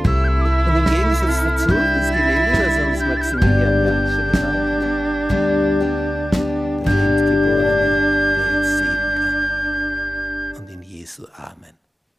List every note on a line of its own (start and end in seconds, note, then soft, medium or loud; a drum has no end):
0.04 1.65 C2 loud
0.04 0.45 C3 medium
0.04 0.45 A3 medium
0.04 0.46 C4 medium
0.04 1.69 E4 medium
0.04 0.45 E4 medium
0.04 0.44 A4 medium
0.04 0.25 E6 medium
0.04 kick medium
0.24 0.42 E6 medium
0.24 0.29 G6 medium
0.41 0.86 A4 soft
0.41 0.46 D6 medium
0.41 1.30 E6 medium
0.46 0.85 C4 soft
0.46 0.86 E4 soft
0.86 1.27 A3 medium
0.86 1.28 C4 medium
0.86 1.27 E4 medium
0.86 1.26 A4 medium
0.86 kick medium
0.86 snare medium
1.27 1.70 C4 soft
1.27 1.69 E4 soft
1.27 1.69 A4 soft
1.27 1.73 F6 medium
1.69 3.38 C2 medium
1.69 2.11 C3 medium
1.69 2.12 G3 medium
1.69 2.12 D4 medium
1.69 3.38 E4 medium
1.69 2.11 E4 medium
1.69 2.10 G4 medium
1.69 2.12 G6 medium
1.69 kick medium
2.11 2.54 D4 soft
2.11 2.54 E4 soft
2.11 2.54 G4 soft
2.11 2.94 A6 medium
2.53 2.98 G3 medium
2.53 2.98 D4 medium
2.53 2.97 E4 medium
2.53 2.96 G4 medium
2.53 kick medium
2.53 snare medium
2.97 3.41 D4 soft
2.97 3.42 E4 soft
2.97 3.41 G4 soft
2.97 3.18 G6 medium
3.17 3.22 A6 medium
3.21 3.35 G6 medium
3.34 3.39 F6 medium
3.38 5.26 G1 loud
3.38 3.87 G2 medium
3.38 3.87 D3 medium
3.38 6.82 D4 medium
3.38 6.30 G6 medium
3.38 kick medium
3.42 3.87 G3 medium
3.42 3.86 B3 medium
3.42 3.86 D4 medium
3.42 3.85 G4 medium
3.86 4.32 G3 soft
3.86 4.33 B3 soft
3.86 4.33 D4 soft
3.86 4.33 G4 soft
4.33 4.81 G3 medium
4.33 4.81 B3 medium
4.33 4.81 D4 medium
4.33 4.79 G4 medium
4.33 kick medium
4.33 snare medium
4.80 5.29 G3 soft
4.80 5.30 B3 soft
4.80 5.29 D4 medium
4.80 5.30 G4 soft
5.29 6.83 D2 medium
5.29 5.80 G2 medium
5.29 5.80 D3 medium
5.29 5.80 G3 medium
5.29 5.81 B3 medium
5.29 5.81 D4 medium
5.29 5.79 G4 medium
5.29 kick medium
5.80 6.32 G3 soft
5.80 6.32 B3 soft
5.80 6.33 D4 medium
5.80 6.32 G4 medium
6.32 6.87 G3 medium
6.32 6.87 B3 medium
6.32 6.87 D4 medium
6.32 6.88 G4 medium
6.32 kick medium
6.32 snare medium
6.84 10.50 G1 medium
6.84 10.52 G2 medium
6.84 10.54 D3 medium
6.84 10.56 G3 medium
6.84 10.49 D4 medium
6.84 10.51 G6 medium
6.84 kick medium
6.84 crash medium
6.89 10.57 B3 medium
6.89 10.59 D4 medium
6.89 10.60 G4 medium